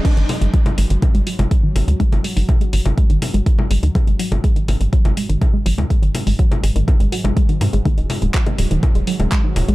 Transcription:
<<
  \new Staff \with { instrumentName = "Synth stab" } { \time 4/4 \key dis \phrygian \tempo 4 = 123 <gis dis' gis'>1 | <gis dis' gis'>1 | <gis dis' gis'>1 | r1 |
<dis ais dis'>1 | }
  \new Staff \with { instrumentName = "Synth arpeggio sound" } { \clef bass \time 4/4 \key dis \phrygian gis16 dis16 r16 gis16 fis16 gis16 gis16 dis16 r16 gis16 fis16 gis16 gis16 dis16 r16 gis16 | fis16 gis16 gis16 dis16 r16 gis16 fis16 gis16 gis16 dis16 r16 gis16 fis16 gis16 gis16 dis16 | r16 gis16 fis16 gis16 gis16 dis16 r16 gis16 fis16 gis16 gis16 dis16 r16 gis16 fis16 gis16 | gis16 dis16 r16 gis16 fis16 gis16 gis16 dis16 r16 gis16 fis16 gis16 gis16 dis16 r16 gis16 |
gis16 dis16 r16 gis16 fis16 gis16 gis16 dis16 r16 gis16 fis16 gis16 gis16 dis16 r16 gis16 | }
  \new Staff \with { instrumentName = "Synth drone" } { \clef bass \time 4/4 \key dis \phrygian <gis, fis>1~ | <gis, fis>1~ | <gis, fis>1~ | <gis, fis>1~ |
<gis, fis>1 | }
  \new Staff \with { instrumentName = "Analog synth bass" } { \clef bass \time 4/4 \key dis \phrygian r16 gis,,16 r16 gis,,16 r8 gis,,16 gis,,16 r16 gis,,16 r16 gis,,16 r8 gis,,16 dis,16 | r16 gis,,16 r16 gis,,16 r8 gis,,16 gis,,16 r16 gis,,16 r16 gis,,16 r8 gis,,16 dis,16 | r16 gis,,16 r16 gis,,16 r8 gis,,16 gis,,16 r16 gis,,16 r16 gis,,16 r8 gis,,16 dis,16 | r16 gis,,16 r16 gis,,16 r8 gis,,16 gis,,16 r16 gis,,16 r16 gis,,16 r8 gis,16 gis,,16 |
r16 dis,,16 r16 dis,,16 r8 dis,,16 dis,,16 r16 dis,,16 r16 dis,,16 r8 dis,,16 ais,,16 | }
  \new DrumStaff \with { instrumentName = "Drums" } \drummode { \time 4/4 <cymc hh bd>16 hh16 <cgl hho>16 hh16 <hh bd>16 <cgl hh>16 hho16 hh16 <cgl hh bd>16 hh16 hho16 <cgl hh>16 <hh bd>8 <cgl hho>16 hh16 | <hh bd>16 <cgl hh>16 hho16 hho16 <cgl hh bd>16 hh16 hho16 <cgl hh>16 <hh bd>16 hh16 <cgl hho>16 hh16 <hh bd>16 cgl16 hho16 hh16 | <cgl hh bd>16 hh16 hho16 <cgl hh>16 <hh bd>16 hh16 <cgl hho>16 hh16 <hh bd>16 <cgl hh>16 hho16 hh16 <cgl hh bd>8 hho16 <cgl hh>16 | <hh bd>16 hh16 <cgl hho>16 hho16 <hh bd>16 <cgl hh>16 hho16 hh16 <cgl hh bd>16 hh16 hho16 <cgl hh>16 <hh bd>16 hh16 <cgl hho>16 hh16 |
<hh bd>16 hh16 <cgl hho>16 hh16 <hc hh bd>16 <cgl hh>16 hho16 hh16 <cgl hh bd>16 hh16 hho16 <cgl hh>16 <hc hh bd>8 <cgl hho>16 hh16 | }
>>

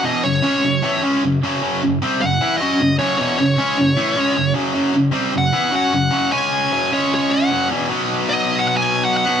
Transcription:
<<
  \new Staff \with { instrumentName = "Lead electric guitar" } { \time 4/4 \key b \major \tempo 4 = 153 dis''8 cis''2 r4. | r4. fis''4 dis''4 cis''8 | cis''8 cis''2. r8 | r4. fis''4 fis''4. |
gis''4. cis''8 cis''8 fis''4 r8 | r4 dis''8. fis''16 fis''16 gis''8. fis''16 fis''8. | }
  \new Staff \with { instrumentName = "Distorted electric guitar" } { \clef bass \time 4/4 \key b \major <e, b, e>8 <fis, cis>8 <cis gis cis'>8 <fis, cis>8 <a, e a>8 <cis gis cis'>8 <fis, cis>8 <fis, cis fis>8 | <fis, cis fis>8 <fis, cis>8 <bis, g bis>8 <fis, cis>8 <e b e'>8 <fis cis' fis'>8 <fis, cis>8 <fis, cis fis>8 | <e, b, e>8 <fis, cis>8 <cis gis cis'>8 <fis, cis>8 <a, e a>8 <cis gis cis'>8 <fis, cis>8 <fis, cis fis>8 | <fis, cis fis>8 <fis, cis>8 <bis, g bis>8 <fis, cis>8 <e b e'>8 <fis cis' fis'>8 <fis, cis>8 <fis, cis fis>8 |
<cis gis cis'>4 <fis, cis fis>8 <cis gis cis'>4. <fis, cis fis>8 <e, b, e>8 | <b, fis b>2.~ <b, fis b>8 <b, fis b>8 | }
>>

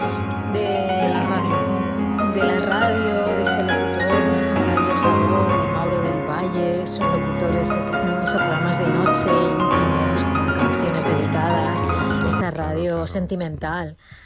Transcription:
<<
  \new Staff \with { instrumentName = "Grand piano" } { \time 3/4 \key des \major \tempo 4 = 131 <aes' aes''>4~ <aes' aes''>16 ges''16 f''16 ges''16 aes''16 bes''16 des'''16 c'''16 | <des'' des'''>4. <ees'' ees'''>8 <f'' f'''>8. ges'''16 | <f'' f'''>4. <ges'' ges'''>8 <aes'' aes'''>8. bes'''16 | <des'' des'''>4. ees'''16 des'''16 <c'' c'''>4 |
<des'' des'''>2 r4 | <des'' des'''>4. <ees'' ees'''>8 <f'' f'''>8. ges'''16 | <f'' f'''>4. <ees'' ees'''>8 <des'' des'''>8. c'''16 | <des'' des'''>4. ees'''16 f'''16 <des'' des'''>4 |
<aes' aes''>4 bes''16 c'''16 des'''16 ees'''16 f'''16 ges'''16 f'''16 ees'''16 | }
  \new Staff \with { instrumentName = "Grand piano" } { \time 3/4 \key des \major aes,4 <aes des' f'>4 <aes, aes c' aes'>4 | f,4 <aes des' aes'>4 <aes des' aes'>4 | ges,4 <ges des' bes'>4 <ges des' bes'>4 | <f, aes des' aes'>4 <ges, bes ees' ges'>4 <aes, aes ees' ges'>4 |
des,4 <aes des' f'>4 <aes des' f'>4 | <des,, des,>4 <aes des' f'>4 <aes des' f'>4 | <des,, des,>4 <bes ees' ges'>4 <bes ees' ges'>4 | <f,, f,>4 <aes des' aes'>4 <ges,, ges, bes des' ges'>4 |
<aes,, aes,>4 <aes des' f'>4 <aes,, aes, aes c' aes'>4 | }
>>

